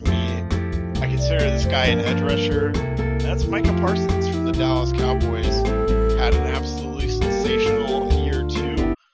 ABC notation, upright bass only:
X:1
M:4/4
L:1/8
Q:1/4=134
K:F
V:1 name="Upright bass" clef=bass
F,,2 F,,2 C,,3 F,, | G,,2 G,,2 C,,3 E,, | F,,2 F,,2 C,,3 E,, | A,,,2 A,,,2 D,,3 A,,, |
G,,,2 G,,,2 D,,3 G,,, |]